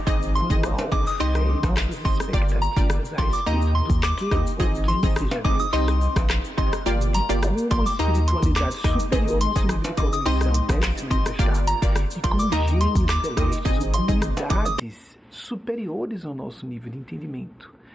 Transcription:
Already playing: downlifter
0.07 sub bass G#1, synth stab C4 D#4 G#4 D#5, kick, shaker
0.22 shaker
0.35 synth bell C6, shaker
0.50 sub bass G#1, synth stab C4 D#4 G#4 D#5, kick, shaker
0.63 cross-stick, shaker
0.79 high timbale, shaker
0.92 sub bass G#1, synth stab C4 D#4 G#4 D#5, synth bell D6, kick, shaker
1.07 synth bell D#6, shaker
1.20 sub bass C2, synth stab C4 D#4 G4 D#5, synth bell C6, shaker
1.35 cross-stick, shaker
1.63 sub bass A#1, kick, cross-stick, high timbale, shaker
1.77 cross-stick, clap, shaker
1.91 shaker
2.05 sub bass G#1, synth stab C4 D#4 G4 D#5, synth bell C6, kick, shaker
2.20 cross-stick, shaker
2.33 sub bass G1, synth stab A#3 F4 G4 D5, kick, shaker
2.49 shaker
2.62 synth bell A#5, shaker
2.76 sub bass G1, synth stab A#3 F4 G4 D5, kick, shaker
2.90 cross-stick, shaker
3.05 shaker
3.18 sub bass A#1, synth stab A#3 F4 G4 D5, synth bell C6, kick, shaker
3.33 synth bell D6, shaker
3.46 sub bass D#2, synth stab A#3 D#4 G4 D#5, synth bell A#5, shaker
3.62 shaker
3.75 synth bell C6
3.90 sub bass D#2, kick, shaker
4.03 synth bell D6, cross-stick, clap, shaker
4.18 shaker
4.31 sub bass D#2, synth stab A#3 D#4 G4 D#5, kick, cross-stick, shaker
4.47 shaker
4.60 sub bass G#1, synth stab C4 D#4 G#4 D#5, kick, shaker
4.75 shaker
4.88 synth bell C6, shaker
5.03 sub bass G#1, synth stab C4 D#4 G#4 D#5, kick, shaker
5.16 cross-stick, shaker
5.31 high timbale, shaker
5.44 sub bass G#1, synth stab C4 D#4 G#4 D#5, synth bell D6, kick, shaker
5.60 synth bell D#6, shaker
5.73 sub bass C2, synth stab C4 D#4 G4 D#5, synth bell C6, shaker
5.88 cross-stick, shaker
6.01 shaker
6.16 sub bass A#1, kick, cross-stick, high timbale, shaker
6.30 cross-stick, clap, shaker
6.44 shaker
6.58 sub bass G#1, synth stab C4 D#4 G4 D#5, synth bell C6, kick, shaker
6.73 cross-stick, shaker
6.86 sub bass G1, synth stab A#3 F4 G4 D5, shaker
7.01 shaker
7.14 synth bell A#5, closed hi-hat, shaker
7.29 sub bass G1, synth stab A#3 F4 G4 D5, shaker
7.43 cross-stick, shaker
7.58 shaker
7.71 sub bass A#1, synth stab A#3 F4 G4 D5, synth bell C6, kick, closed hi-hat, shaker
7.86 synth bell D6, shaker
7.99 sub bass D#2, synth stab A#3 D#4 G4 D#5, synth bell A#5, shaker
8.14 shaker
8.28 synth bell C6, closed hi-hat, shaker
8.42 sub bass D#2, kick, shaker
8.56 synth bell D6, cross-stick, clap, shaker
8.71 shaker
8.84 sub bass D#2, synth stab A#3 D#4 G4 D#5, kick, cross-stick, closed hi-hat, shaker
8.99 shaker
9.12 sub bass G#1, synth stab C4 D#4 G#4 D#5, kick, shaker
9.28 shaker
9.41 synth bell C6, closed hi-hat, shaker
9.56 sub bass G#1, synth stab C4 D#4 G#4 D#5, kick, shaker
9.69 cross-stick, shaker
9.84 high timbale, shaker
9.97 sub bass G#1, synth stab C4 D#4 G#4 D#5, synth bell D6, kick, closed hi-hat, shaker
10.13 synth bell D#6, shaker
10.25 sub bass C2, synth stab C4 D#4 G4 D#5, synth bell C6, shaker
10.41 cross-stick, shaker
10.54 closed hi-hat, shaker
10.69 sub bass A#1, kick, cross-stick, high timbale, shaker
10.83 cross-stick, clap, shaker
10.97 shaker
11.10 sub bass G#1, synth stab C4 D#4 G4 D#5, synth bell C6, kick, closed hi-hat, shaker
11.26 cross-stick, shaker
11.39 sub bass G1, synth stab A#3 F4 G4 D5, kick, shaker
11.54 shaker
11.67 synth bell A#5, closed hi-hat, shaker
11.82 sub bass G1, synth stab A#3 F4 G4 D5, kick, shaker
11.96 cross-stick, shaker
12.11 shaker
12.24 sub bass A#1, synth stab A#3 F4 G4 D5, synth bell C6, kick, closed hi-hat, shaker
12.39 synth bell D6, shaker
12.52 sub bass D#2, synth stab A#3 D#4 G4 D#5, synth bell A#5, shaker
12.67 shaker
12.81 synth bell C6, closed hi-hat, shaker
12.95 sub bass D#2, kick, shaker
13.09 synth bell D6, cross-stick, clap, shaker
13.24 shaker
13.37 sub bass D#2, synth stab A#3 D#4 G4 D#5, kick, cross-stick, closed hi-hat, shaker
13.52 shaker
13.65 sub bass G#1, synth stab C4 D#4 G#4 D#5, kick, shaker
13.81 shaker
13.94 synth bell C6, closed hi-hat, shaker
14.08 sub bass G#1, synth stab C4 D#4 G#4 D#5, kick, shaker
14.22 cross-stick, shaker
14.37 high timbale, shaker
14.50 sub bass G#1, synth stab C4 D#4 G#4 D#5, synth bell D6, kick, closed hi-hat, shaker
14.65 synth bell D#6, shaker

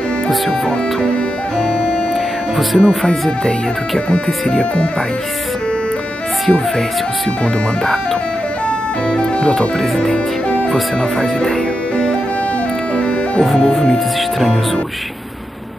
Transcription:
0.01 steel-string acoustic guitar G3 B3 D4 G4, bagpipes D4, ocarina D5
0.25 bagpipes G4, ocarina G5
0.30 steel-string acoustic guitar B3 D4 G4, bagpipes A4
0.38 bagpipes G4, ocarina G5
0.61 steel-string acoustic guitar G3 B3 D4 G4, bagpipes A4
0.69 bagpipes F4, ocarina F5
0.75 bagpipes E4, ocarina E5
0.95 steel-string acoustic guitar G3 B3, bagpipes D4 G4
0.99 steel-string acoustic guitar D4 G4, ocarina D5
1.08 bagpipes E4
1.12 bagpipes D4, ocarina D5
1.24 steel-string acoustic guitar B3 D4 G4
1.38 ocarina G5
1.44 bagpipes G4
1.49 steel-string acoustic guitar D2 A2 F3 A3 D4 E4, bagpipes F4, ocarina F5
1.79 steel-string acoustic guitar F3 A3 D4 E4
2.09 steel-string acoustic guitar F3 A3 D4
2.46 steel-string acoustic guitar D2 A2 F3 A3 D4 E4
2.73 steel-string acoustic guitar F3 A3 D4 E4
2.98 bagpipes E4, ocarina E5
3.22 bagpipes G4, ocarina G5
3.34 bagpipes G4 A4, ocarina G5
3.62 bagpipes F4 A4, ocarina F5
3.73 bagpipes E4, ocarina E5
3.92 ocarina C5
3.96 bagpipes D4, ocarina D5
4.06 bagpipes E4
4.10 bagpipes D4, ocarina D5
4.34 ocarina C5
4.48 bagpipes F4, ocarina F5
4.71 bagpipes D4, ocarina D5
4.80 ocarina E5
4.89 bagpipes D4 E4, ocarina D5
5.07 bagpipes C4, ocarina C5
5.19 bagpipes D4 E4, ocarina D5
5.46 bagpipes B3, ocarina B4
5.59 bagpipes A3, ocarina A4
5.96 bagpipes D4, ocarina D5
6.19 bagpipes E4, ocarina E5
6.32 bagpipes G4, ocarina G5
6.59 bagpipes G4 A4, ocarina F5
6.64 bagpipes F4
6.69 bagpipes E4, ocarina E5
6.90 bagpipes G4, ocarina F5
6.94 bagpipes F4
7.06 bagpipes G4, ocarina G5
7.37 bagpipes E4, ocarina E5
7.44 bagpipes D4, ocarina D5
7.75 bagpipes F4, ocarina F5
7.82 bagpipes G4, ocarina G5
8.05 bagpipes F4, ocarina F5
8.19 bagpipes E4, ocarina E5
8.34 bagpipes C4 G4
8.43 bagpipes D4, ocarina D5
8.54 bagpipes A4 B4, ocarina A5
8.94 steel-string acoustic guitar A2 E3 G3 C4 E4, bagpipes E4, ocarina E5
9.14 bagpipes G4 A4, ocarina G5
9.25 steel-string acoustic guitar G3 C4 E4, bagpipes A4
9.31 bagpipes G4, ocarina G5
9.56 steel-string acoustic guitar E3 G3 C4 E4
9.68 bagpipes E4, ocarina E5
9.90 steel-string acoustic guitar A2 E3 G3 C4 E4, bagpipes D4 G4, ocarina D5
10.03 bagpipes E4, ocarina D5
10.08 bagpipes D4
10.17 steel-string acoustic guitar G3 C4 E4
10.28 bagpipes C4, ocarina C5
10.41 steel-string acoustic guitar E3 G3 B3 G4, bagpipes G4 A4, ocarina G5
10.65 bagpipes E4, ocarina E5
10.73 steel-string acoustic guitar G3 B3 G4
11.03 steel-string acoustic guitar E3 G3 B3 G4, bagpipes D4, ocarina D5
11.15 bagpipes E4, ocarina E5
11.38 steel-string acoustic guitar E3 G3 B3, bagpipes C4 G4, ocarina C5
11.42 steel-string acoustic guitar G4
11.55 bagpipes B3, ocarina B4
11.65 steel-string acoustic guitar G3 B3 G4
11.91 steel-string acoustic guitar G3 B3 D4 G4, bagpipes D4, ocarina D5
12.13 bagpipes G4, ocarina G5
12.21 steel-string acoustic guitar B3 D4 G4, bagpipes A4
12.27 bagpipes G4, ocarina G5
12.51 steel-string acoustic guitar G3 B3 D4 G4
12.58 ocarina F5
12.66 bagpipes E4, ocarina E5
12.89 steel-string acoustic guitar G3 B3 D4 G4, ocarina D5
13.02 bagpipes D4, ocarina D5
13.14 steel-string acoustic guitar B3 D4 G4
13.26 bagpipes G4, ocarina G5
13.39 steel-string acoustic guitar D2 A2 F3 A3 D4 E4, bagpipes F4, ocarina F5
13.71 steel-string acoustic guitar F3 A3 D4 E4
14.01 steel-string acoustic guitar F3 A3 D4
14.39 steel-string acoustic guitar D2 A2 F3 A3 D4 E4
14.65 steel-string acoustic guitar F3 A3 D4 E4

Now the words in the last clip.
do seu voto. Você não faz ideia do que aconteceria com o país se houvesse um segundo mandato. Doutor presidente, você não faz ideia. Houve movimentos estranhos hoje.